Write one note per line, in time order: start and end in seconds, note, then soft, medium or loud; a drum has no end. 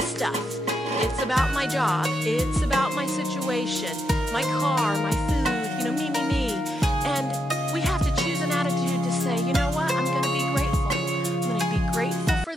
0.00 1.42 A#2 medium
0.00 0.34 G#3 medium
0.00 0.35 A#3 medium
0.00 0.68 C#4 medium
0.00 2.42 C#4 medium
0.00 1.03 F4 medium
0.00 3.19 G#4 loud
0.00 8.78 A#4 medium
0.00 1.37 F5 medium
0.00 cross-stick medium
0.00 cabasa medium
0.18 cabasa soft
0.34 1.42 G#3 medium
0.34 cross-stick medium
0.34 cabasa medium
0.51 cabasa soft
0.67 3.58 C#4 medium
0.67 1.37 G#4 medium
0.67 cross-stick medium
0.67 cabasa medium
0.85 cross-stick soft
0.87 cross-stick soft
0.91 cross-stick soft
0.93 cross-stick soft
0.96 cross-stick soft
0.99 cross-stick medium
1.01 2.39 F4 medium
1.01 kick medium
1.01 cross-stick medium
1.01 cabasa medium
1.18 cross-stick medium
1.18 cabasa soft
1.36 4.08 D#3 medium
1.36 8.67 D#4 medium
1.36 2.07 F#4 medium
1.36 kick loud
1.36 open hi-hat medium
1.36 cabasa medium
1.51 6.82 F#3 medium
1.51 open hi-hat medium
1.51 cabasa soft
1.70 3.41 A#3 medium
1.70 cabasa medium
1.79 12.44 F5 medium
1.88 cabasa medium
2.03 3.07 D#4 medium
2.03 2.72 C#5 medium
2.03 open hi-hat medium
2.03 cabasa medium
2.22 cabasa soft
2.39 3.75 F4 medium
2.39 kick medium
2.39 cabasa medium
2.56 kick loud
2.56 open hi-hat medium
2.72 4.14 F#3 medium
2.72 4.09 C5 loud
2.72 cross-stick medium
2.72 open hi-hat medium
2.72 cabasa medium
2.90 open hi-hat medium
2.90 cabasa soft
3.08 4.78 D#4 medium
3.08 cabasa medium
3.24 open hi-hat medium
3.24 cabasa medium
3.41 4.43 A#3 medium
3.41 open hi-hat medium
3.41 cabasa medium
3.74 6.48 F4 medium
3.74 open hi-hat soft
3.74 cabasa medium
3.87 cabasa medium
3.92 open hi-hat soft
3.92 cabasa soft
3.98 cabasa soft
4.09 6.87 D#3 medium
4.09 4.42 A#4 medium
4.09 kick loud
4.09 open hi-hat medium
4.09 cabasa medium
4.26 open hi-hat soft
4.26 cabasa medium
4.42 6.14 A#3 medium
4.42 4.77 C5 medium
4.42 cabasa medium
4.60 cabasa soft
4.77 5.80 D#4 medium
4.77 5.48 A#4 medium
4.77 open hi-hat medium
4.77 cabasa medium
4.95 cabasa soft
5.12 kick medium
5.12 cabasa loud
5.28 kick loud
5.28 open hi-hat medium
5.28 cabasa soft
5.45 6.87 F#3 medium
5.45 6.10 F#4 medium
5.45 cross-stick medium
5.45 open hi-hat medium
5.45 cabasa medium
5.63 open hi-hat medium
5.63 cabasa soft
5.66 open hi-hat soft
5.69 open hi-hat soft
5.71 open hi-hat soft
5.74 open hi-hat soft
5.77 open hi-hat soft
5.77 cabasa medium
5.81 8.51 D#4 medium
5.97 open hi-hat soft
5.97 cabasa medium
6.14 9.36 A#3 medium
6.14 6.84 A#4 medium
6.14 open hi-hat medium
6.14 cabasa medium
6.31 kick medium
6.31 open hi-hat soft
6.49 7.50 F4 medium
6.49 cabasa medium
6.66 open hi-hat soft
6.66 cabasa medium
6.69 open hi-hat soft
6.72 open hi-hat soft
6.75 open hi-hat soft
6.77 open hi-hat soft
6.80 9.53 C#3 medium
6.80 12.44 C#4 medium
6.80 kick loud
6.80 open hi-hat soft
6.82 7.47 G#4 loud
6.82 open hi-hat medium
6.82 cabasa medium
7.00 open hi-hat soft
7.00 cabasa soft
7.04 12.27 F4 medium
7.16 8.85 G#3 medium
7.16 cabasa medium
7.34 cabasa medium
7.50 8.52 F4 medium
7.50 8.18 D#5 loud
7.50 open hi-hat medium
7.50 cabasa medium
7.58 12.44 G#4 medium
7.68 cabasa soft
7.84 9.20 G#4 medium
7.84 kick medium
7.84 cabasa loud
8.01 kick loud
8.01 open hi-hat medium
8.01 cabasa medium
8.18 10.90 F3 medium
8.18 9.59 C#5 loud
8.18 cross-stick medium
8.18 open hi-hat medium
8.18 cabasa medium
8.35 open hi-hat medium
8.35 cabasa medium
8.52 10.22 F4 medium
8.52 cabasa loud
8.68 open hi-hat medium
8.68 cabasa medium
8.86 9.88 G#3 medium
8.86 open hi-hat medium
8.86 cabasa medium
9.03 open hi-hat soft
9.20 10.56 G#4 medium
9.20 cabasa medium
9.37 open hi-hat soft
9.37 cabasa soft
9.54 12.32 C#3 medium
9.54 9.64 F5 loud
9.54 kick loud
9.54 open hi-hat medium
9.54 cabasa medium
9.71 open hi-hat soft
9.71 cabasa soft
9.88 11.58 G#3 medium
9.88 10.23 C5 loud
9.88 cabasa medium
10.06 cabasa soft
10.22 11.25 F4 medium
10.22 10.91 C#5 loud
10.22 open hi-hat medium
10.22 cabasa medium
10.39 open hi-hat soft
10.39 cabasa soft
10.56 12.10 G#4 medium
10.56 kick medium
10.56 cabasa medium
10.65 open hi-hat medium
10.73 kick loud
10.73 cabasa medium
10.90 12.44 F3 medium
10.90 11.62 C#5 loud
10.90 cross-stick medium
10.90 open hi-hat medium
10.90 cabasa medium
11.07 open hi-hat medium
11.07 cabasa soft
11.25 12.44 F4 medium
11.25 cabasa medium
11.42 open hi-hat soft
11.42 cabasa medium
11.59 12.32 G#3 medium
11.59 12.28 G#4 medium
11.59 open hi-hat medium
11.59 cabasa medium
11.76 kick medium
11.76 open hi-hat soft
11.93 12.44 F#4 medium
11.93 cabasa medium
12.11 12.44 G#4 medium
12.11 open hi-hat soft
12.11 cabasa soft
12.26 12.44 D#3 medium
12.26 12.44 D#4 medium
12.26 12.44 F#4 medium
12.26 kick loud
12.26 open hi-hat medium
12.26 cabasa medium